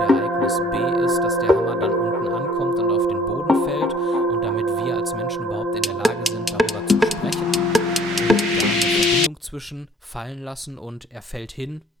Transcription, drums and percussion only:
5.84 closed hi-hat
6.05 cross-stick, closed hi-hat
6.26 closed hi-hat
6.47 closed hi-hat
6.60 cross-stick
6.69 closed hi-hat
6.90 closed hi-hat
7.02 cross-stick
7.11 closed hi-hat
7.32 closed hi-hat
7.54 closed hi-hat
7.75 cross-stick, closed hi-hat
7.96 closed hi-hat
8.18 closed hi-hat
8.30 cross-stick
8.39 closed hi-hat
8.60 closed hi-hat
8.82 closed hi-hat
9.03 closed hi-hat

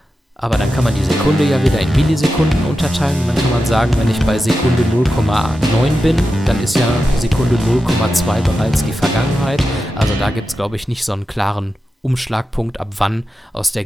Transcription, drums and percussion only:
0.53 kick, open hi-hat
0.81 open hi-hat
1.09 snare, open hi-hat
1.38 open hi-hat
1.66 kick, open hi-hat
1.95 kick, open hi-hat
2.23 snare, open hi-hat
2.51 kick, open hi-hat
2.80 open hi-hat
3.08 open hi-hat
3.36 snare, open hi-hat
3.64 open hi-hat
3.93 kick, open hi-hat
4.21 kick, open hi-hat
4.49 snare, open hi-hat
4.77 open hi-hat
5.06 kick, open hi-hat
5.34 open hi-hat
5.62 snare, open hi-hat
5.90 open hi-hat
6.18 kick, open hi-hat
6.46 kick, open hi-hat
6.75 snare, open hi-hat
7.03 open hi-hat
7.31 kick, open hi-hat
7.60 open hi-hat
7.88 snare, open hi-hat
8.17 open hi-hat
8.45 kick, open hi-hat
8.73 kick, open hi-hat
9.02 snare, open hi-hat
9.31 open hi-hat
9.59 kick, snare
10.01 kick, crash

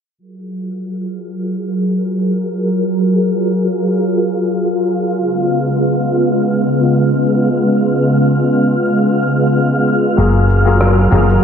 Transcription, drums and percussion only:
10.18 shaker
10.49 shaker
10.66 shaker
10.81 cross-stick, shaker
11.12 mid tom, shaker
11.29 shaker

